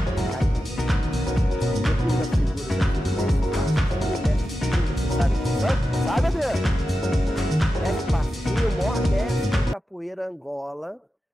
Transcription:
Already playing: F#1 A#4 F#5 E6
0.06 G#3 C#4 E4 F#4 C#5, closed hi-hat, low conga, cabasa
0.16 G#3 C#4 E4 F#4 A#4, muted clean electric guitar stroke, open hi-hat, low conga, shaker
0.30 muted clean electric guitar stroke, cabasa, shaker
0.40 B1 B3 D#4 F#4 A#4 A#5 D#6, kick, closed hi-hat, cabasa, shaker
0.55 closed hi-hat, low conga, cabasa
0.65 open hi-hat, shaker
0.78 B1 B3 D#4 F#4 A#4, cabasa, shaker
0.89 B3 C#4 D#4 F#4 A#4, kick, clap, closed hi-hat, cabasa, shaker
1.03 closed hi-hat, high conga, cabasa
1.13 B1, open hi-hat, shaker
1.26 B1 B3 C#4 D#4 F#4 A#4, closed hi-hat, cabasa, shaker
1.36 B3 D#4 F#4 A#4, kick, closed hi-hat, cabasa, shaker
1.50 B3 C#4 D#4 F#4 A#4, muted fingered electric bass stroke, closed hi-hat, cabasa, shaker
1.60 B2 B3 C#4 D#4 F#4 A#4, open hi-hat, shaker
1.74 G#2, cabasa, shaker
1.85 B2, kick, clap, closed hi-hat, high conga, cabasa, shaker
1.98 B3 C#4 D#4 F#4 B4, closed hi-hat, low conga, cabasa
2.08 B3 C#4 D#4 F#4 A#4, muted clean electric guitar stroke, open hi-hat, low conga, shaker
2.22 muted clean electric guitar stroke, cabasa, shaker
2.32 F#2 C#4 E4 F#4 A#4 F#5 E6, kick, closed hi-hat, cabasa, shaker
2.46 closed hi-hat, low conga, cabasa
2.57 open hi-hat, shaker
2.70 F#2 C#4 E4 F#4 A#4, cabasa, shaker
2.81 G#3 C#4 E4 F#4 A#4, kick, clap, closed hi-hat, cabasa, shaker
2.94 closed hi-hat, high conga, cabasa
3.05 F#2, open hi-hat, shaker
3.18 F#2 G#3 C#4 E4 F#4 A#4, closed hi-hat, cabasa, shaker
3.28 C#4 E4 F#4 A#4, kick, closed hi-hat, cabasa, shaker
3.41 G#3 C#4 E4 F#4 A#4, closed hi-hat, cabasa, shaker
3.52 F#1 G#3 C#4 E4 F#4 A#4, clap, open hi-hat, shaker
3.66 D#3, cabasa, shaker
3.77 F#1, kick, clap, closed hi-hat, high conga, cabasa, shaker
3.90 G#3 C#4 E4 F#4 C#5, closed hi-hat, low conga, cabasa, shaker
4.00 G#3 C#4 E4 F#4 A#4, muted clean electric guitar stroke, open hi-hat, low conga, shaker
4.13 muted clean electric guitar stroke, cabasa, shaker
4.24 B1 B3 D#4 F#4 A#4 A#5 D#6, kick, closed hi-hat, ride, cabasa, shaker
4.39 closed hi-hat, low conga, cabasa
4.49 open hi-hat, shaker
4.61 B1 B3 D#4 F#4 A#4, cabasa, shaker
4.72 B3 C#4 D#4 F#4 A#4, kick, clap, closed hi-hat, ride, cabasa, shaker
4.86 closed hi-hat, high conga, cabasa
4.97 B1, open hi-hat, shaker
5.09 B1 B3 C#4 D#4 F#4 A#4, closed hi-hat, cabasa, shaker
5.20 B3 D#4 F#4 B4, kick, closed hi-hat, ride, cabasa, shaker
5.33 B3 C#4 D#4 F#4 A#4, muted fingered electric bass stroke, closed hi-hat, cabasa, shaker
5.44 B2 B3 C#4 D#4 F#4 A#4, open hi-hat, shaker
5.58 G#2, cabasa, shaker
5.69 B2, kick, clap, closed hi-hat, ride, high conga, cabasa, shaker
5.82 B3 C#4 D#4 F#4 B4, closed hi-hat, low conga, cabasa
5.92 B3 C#4 D#4 F#4 A#4, muted clean electric guitar stroke, open hi-hat, low conga, shaker
6.05 muted clean electric guitar stroke, cabasa, shaker
6.16 F#2 C#4 E4 F#4 A#4 F#5 E6, kick, closed hi-hat, ride, cabasa, shaker
6.31 closed hi-hat, low conga, cabasa
6.41 open hi-hat, shaker
6.54 F#2 C#4 E4 F#4 A#4, cabasa, shaker
6.65 G#3 C#4 E4 F#4 A#4, kick, clap, closed hi-hat, ride, cabasa, shaker
6.79 closed hi-hat, high conga, cabasa
6.89 F#2, open hi-hat, shaker
7.02 F#2 G#3 C#4 E4 F#4 A#4, closed hi-hat, cabasa, shaker
7.12 C#4 E4 F#4 A#4, kick, closed hi-hat, ride, cabasa, shaker
7.26 G#3 C#4 E4 F#4 A#4, closed hi-hat, cabasa, shaker
7.36 F#1 G#3 C#4 E4 F#4 A#4, clap, open hi-hat, shaker
7.51 D#3, cabasa, shaker
7.61 F#1, kick, clap, closed hi-hat, ride, high conga, cabasa, shaker
7.74 G#3 C#4 E4 F#4 C#5, closed hi-hat, low conga, cabasa
7.84 G#3 C#4 E4 F#4 A#4, muted clean electric guitar stroke, open hi-hat, low conga, shaker
7.97 muted clean electric guitar stroke, cabasa, shaker
8.08 B1 B3 D#4 F#4 A#4 A#5 D#6, kick, closed hi-hat, ride, cabasa, shaker
8.22 closed hi-hat, low conga, cabasa
8.33 open hi-hat, shaker
8.46 B1 B3 D#4 F#4 A#4, cabasa, shaker
8.57 B3 C#4 D#4 F#4 A#4, kick, clap, closed hi-hat, ride, cabasa, shaker
8.70 closed hi-hat, high conga, cabasa
8.80 B1, open hi-hat, shaker
8.94 B1 B3 C#4 D#4 F#4 A#4, closed hi-hat, cabasa, shaker
9.04 B3 D#4 F#4 A#4, kick, closed hi-hat, ride, cabasa, shaker
9.18 B3 C#4 D#4 F#4 A#4, muted fingered electric bass stroke, closed hi-hat, cabasa, shaker
9.29 B2 B3 C#4 D#4 F#4 A#4, open hi-hat, shaker
9.42 G#2, cabasa, shaker
9.52 B2, kick, clap, closed hi-hat, ride, high conga, cabasa, shaker
9.66 B3 C#4 D#4 F#4 B4, closed hi-hat, low conga, cabasa

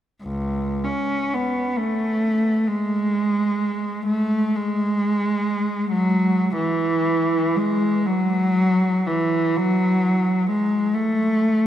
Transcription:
0.24 C#2
0.84 C#4
1.34 B3
1.78 A3
2.68 G#3
4.06 A3
4.56 G#3
5.91 F#3
6.57 E3
7.55 G#3
8.06 F#3
9.07 E3
9.56 F#3
10.50 G#3
10.95 A3

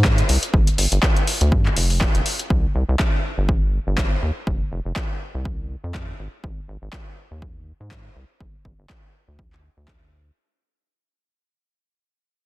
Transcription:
Already playing: G#2
0.04 kick, clap
0.18 closed hi-hat
0.29 C2, open hi-hat
0.43 closed hi-hat
0.54 G1, kick
0.67 closed hi-hat
0.78 G1, open hi-hat
0.92 G1, closed hi-hat
1.03 kick, clap
1.17 closed hi-hat
1.27 open hi-hat
1.41 D2, closed hi-hat
1.52 G2, kick
1.66 clap
1.76 F1, open hi-hat
1.90 open hi-hat
2.01 kick, clap
2.15 F1, closed hi-hat
2.26 open hi-hat
2.39 closed hi-hat
2.50 C2, kick
2.75 C2
2.89 C2
3.00 kick, clap
3.38 G1
3.49 kick
3.87 G1
3.98 kick, clap
4.22 D#2
4.47 F1, kick
4.72 F1
4.85 F1
4.96 kick, clap
5.35 C2
5.45 kick
5.84 F2
5.95 kick, clap
6.19 G#1
6.44 G#1, kick
6.68 G#1
6.82 G#1
6.93 kick, clap
7.31 D#2
7.42 kick
7.80 G#2
7.91 kick, clap
8.16 C2
8.40 G1, kick
8.65 G1, kick
8.79 G1
8.90 kick, clap
9.28 D2
9.39 kick
9.53 clap
9.77 D2
9.88 kick, clap

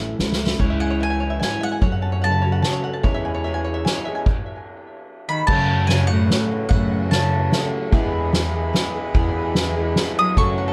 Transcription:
Already playing: A1 A2 E3 A3 C#4 E4 E5
0.00 C#4
0.19 C#2 E3 A3 C#4 E4, snare
0.32 snare
0.42 E4
0.46 snare
0.59 C#2 C#3 E3 G#3 C#4 E4 C#5, kick, crash
0.70 E5
0.80 C#4 F#5 G#5
0.90 C#5
1.00 E3 G#3 C#4 E4 E5 G#5, ride
1.10 G#5
1.20 G#3 C#4 E4 C#5
1.30 E5
1.40 G#2 E3 G#3 C#4 E4 G#5, snare, ride
1.50 C#5
1.61 G#3 E5 F#5
1.72 G#5
1.81 F#2 C#3 F#3 A3 C#4 F#4 C#5, kick, ride
1.92 F#5
2.02 C#4 A5
2.12 C#5
2.22 C#3 F#3 A3 C#4 F#5 A5, ride
2.26 F#4
2.32 A5
2.42 F#4 C#5
2.52 F#5
2.62 C#3 F#3 A3 C#4 A5, snare, ride
2.67 F#4
2.73 C#5
2.84 A3 F#5
2.93 A5
3.03 E2 E3 G#3 C#4 E4 G#4 C#5, kick, ride
3.14 E5
3.25 G#5
3.35 C#5
3.44 E3 G#3 C#4 G#4 E5, ride
3.54 G#5
3.64 C#5
3.74 E5
3.85 E3 G#3 C#4 G#4 G#5, snare, ride
3.95 C#5
4.05 C#4 G#4 E5
4.10 G#3
4.15 G#5
4.26 kick, crash
5.29 D#3 B5
5.47 F#1 F#2 C#3 F#3 A3 C#4 F#4 A4 C#5 A5, kick, crash
5.87 C#3 F#3 A3 G#5, snare, ride
5.92 C#4 F#4
6.07 A2 C#4 F#4 F#5
6.11 F#3 A3
6.30 F#3 A3 C#4 F#4, snare, ride
6.69 F#1 F#2 A2 C#3 F#3 A3 F#5, kick, ride
6.73 C#4 F#4
6.92 ride
7.10 C#3 F#3 A3 C#4 A5, snare, ride
7.14 F#4
7.30 F#3 A3 C#4 F#4
7.52 F#3 A3 C#4 F#4 A4 E5, snare, ride
7.91 E2 B2 E3 G#3 B3 E4 G#4 B4 E5 B5, kick, ride
8.33 E3 G#3 B3 G#4, snare, ride
8.53 E3 G#3 B3 G#4
8.73 E3 G#3 B3 G#4, snare, ride
8.94 E3 G#3 B3 G#4
9.14 E2 B2 E3 G#3 B3 G#4, kick, ride
9.35 ride
9.55 E3 G#3 B3 G#4, snare, ride
9.76 E3 G#3 B3 G#4
9.96 E3 G#3 B3 G#4, snare, ride
10.17 F#3 D#6
10.36 F#1 F#2 C#3 F#3 A3 C#4 F#4 A4 C#5 C#6, kick, ride
10.58 F#5
10.68 A4

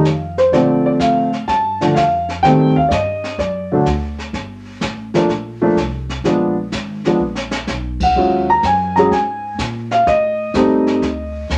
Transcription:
Already playing: F2 F5
0.05 snare, hi-hat pedal
0.38 C5, snare
0.52 A#2 D3 F3 A3 C4 D5, brush sweep, kick, snare
0.86 D5, muted upright bass stroke
0.99 A2 F5, kick, snare, hi-hat pedal
1.33 snare
1.48 G2 A5, brush sweep, kick, snare
1.81 D3 F3 A3 D4, snare
1.95 F2 F5, kick, snare, hi-hat pedal
2.29 snare
2.43 A2 D#3 G3 A3 C4 G5, brush sweep, kick, snare
2.59 G2
2.76 D#2 F5
2.89 G2 D5 D#5, kick, snare, hi-hat pedal
3.24 snare
3.38 F#2 D5, brush sweep, kick, snare
3.72 D3 F#3 A3 D4
3.86 D2, kick, snare, hi-hat pedal
4.18 snare
4.33 G1, brush sweep, kick, snare
4.81 A1, kick, snare, hi-hat pedal
5.14 F3 A3 A#3 D4, snare
5.29 A#1, brush sweep, kick, snare
5.61 F3 A3 A#3 D4
5.76 C2, kick, snare, hi-hat pedal
6.09 snare
6.24 A#1 F3 G#3 B3 D4, brush sweep, kick, snare
6.72 G#1, kick, snare, hi-hat pedal
7.04 F3 G#3 B3 D4, snare
7.20 A#1
7.35 snare
7.51 snare
7.67 B1, snare, hi-hat pedal
8.00 F#5, kick, ride
8.15 D#2 F#3 G#3 C#4 F4, brush sweep
8.50 A#5
8.63 F#2 G#5, kick, snare, hi-hat pedal
8.96 F#3 G#3 C#4 G#4 A#5, snare
9.11 G#2 G#5, brush sweep, kick, snare
9.58 A#2, kick, snare, hi-hat pedal
9.91 F5, snare
10.06 A2 D#5, brush sweep, kick, snare
10.54 G2 G3 A3 C4 D#4, kick, snare, hi-hat pedal
10.87 snare
11.02 D2, brush sweep, kick, snare
11.50 D#2, kick, snare, hi-hat pedal

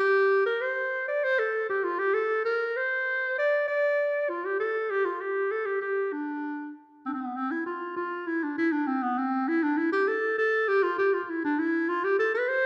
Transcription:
0.00 G4
0.46 A#4
0.61 C5
1.08 D5
1.24 C5
1.39 A4
1.69 G4
1.84 F4
1.99 G4
2.14 A4
2.45 A#4
2.77 C5
3.38 D5
3.68 D5
4.29 F4
4.45 G4
4.60 A4
4.91 G4
5.05 F4
5.21 G4
5.51 A4
5.66 G4
5.81 G4
6.13 D4
7.06 C4 D4
7.13 C4
7.21 B3
7.36 C4
7.51 E4
7.66 F4
7.96 F4
8.27 E4
8.43 D4
8.58 E4
8.72 D4
8.87 C4
9.02 B3
9.18 C4
9.48 E4
9.63 D4
9.78 E4
9.92 G4
10.07 A4
10.38 A4
10.68 G4
10.83 F4
10.98 G4
11.14 F4
11.24 F4
11.30 E4
11.44 D4
11.59 E4
11.89 F4
12.04 G4
12.19 A4
12.34 B4
12.48 C5

